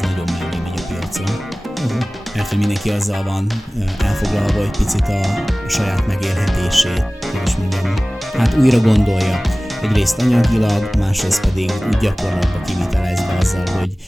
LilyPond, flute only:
\new Staff \with { instrumentName = "Flute" } { \time 4/4 \key ees \mixolydian \tempo 4 = 121 r1 | r1 | des''8 ees''4 r8 f''4 bes'4 | c''8 des''2. r8 |
c''8 ees''4 r8 f''4 ees''4 | c''8 c''2. r8 | des''8 ees''4 r8 f''4 bes'4 | }